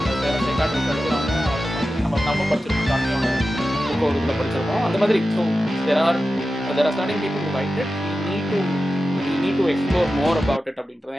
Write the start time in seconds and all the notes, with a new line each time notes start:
0.04 C2 C3 G3 C4 E5, kick, open hi-hat
0.22 F#5, open hi-hat
0.40 C#5, snare, open hi-hat
0.57 A1 A2 E3 A3 E5, kick, crash
0.74 C2 C3 G3 C4 F#5
0.92 D2 D3 A3 D4 C#5, snare, open hi-hat
1.08 D#2 D#3 A#3 D#4 E5, snare, open hi-hat
1.28 F#5, kick, open hi-hat
1.43 A1 A2 E3 A3 C#5, kick, open hi-hat
1.64 A4, open hi-hat
1.79 E2 E3 B3 E4, snare, open hi-hat
1.96 A1 A2 E3, kick, open hi-hat
2.15 D2 D3 A3 D4 C6, kick, open hi-hat
2.33 G1 G2 D3 G3, open hi-hat
2.50 muted fingered electric bass stroke, muted distorted electric guitar stroke, snare, open hi-hat
2.69 A1 A2 E3 A3 C6, kick, open hi-hat
2.86 C2 C3 G3 C4 A5, kick, open hi-hat
3.05 G5, open hi-hat
3.22 A5, snare, open hi-hat
3.39 A1 A2 E3 A3 G5, kick, crash
3.56 C2 C3 G3 C4 C#5, snare
3.75 D2 D3 A3 D4
3.92 D#2 D#3 A#3 D#4, mid tom
4.10 floor tom
4.26 A2 E3 A3
4.96 A2 E3 A3
5.67 C3 G3 C4
6.38 C3 G3 C4
7.08 G2 D3 G3
7.79 G2 D3 G3
8.49 F#2 C#3 F#3
9.18 F#2 C#3 F#3
9.88 A1 A2 E3 A3, kick, crash
10.06 C#2, crash
10.23 A1, snare, crash
10.43 A1, kick, crash